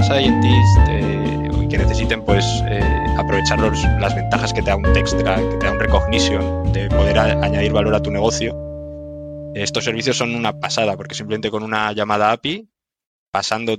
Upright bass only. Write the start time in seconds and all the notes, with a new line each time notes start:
0.24 G2
0.74 D2
1.51 A1
1.77 A1
2.28 A1
2.80 D2
3.06 D2
3.83 A1
4.59 D2
4.85 A1
5.09 A1
5.87 E2
6.64 A1
6.90 D2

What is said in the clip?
scientist eh, y que necesiten pues eh, aprovechar las ventajas que te da un Textra, que te da un recognition de poder añadir valor a tu negocio, estos servicios son una pasada, porque simplemente con una llamada API, pasando